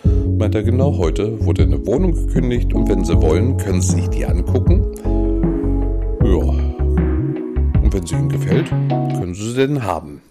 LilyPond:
<<
  \new Staff \with { instrumentName = "FM electric piano" } { \time 4/4 \key fis \dorian \tempo 4 = 78 <a cis' e' gis'>2.~ <a cis' e' gis'>8 <a cis' e' gis'>8 | <a cis' e' a'>2~ <a cis' e' a'>8 <a cis' e' gis'>8 <a cis' e' gis'>4 | <b dis' e' fis'>2.~ <b dis' e' fis'>8 <b dis' e' fis'>8 | }
  \new Staff \with { instrumentName = "FM bass" } { \clef bass \time 4/4 \key fis \dorian fis,16 fis,8 fis,8 fis,,16 r16 fis,16 fis,16 r16 fis,,8. fis,,8. | fis,16 fis,8 fis,8 fis,,16 r16 fis,16 fis,16 r16 fis,,8. fis,,8. | cis,16 cis,8 cis,8 cis16 r16 cis,16 cis,16 r16 cis8. cis8. | }
  \new DrumStaff \with { instrumentName = "Drums" } \drummode { \time 4/4 <hh bd>8 hh16 hh16 <hh sn>8 hh16 hh16 <hh bd>8 hh16 hh16 <hh sn>8 hh16 hh16 | <hh bd>8 hh16 hh16 <hh sn>8 <hh bd>16 hh16 <hh bd>8 hh16 hh16 <hh sn>8 hh16 hh16 | <hh bd>8 hh16 hh16 <hh sn>8 hh16 hh16 <hh bd>8 hh16 hh16 <hh sn>8 hh16 hh16 | }
>>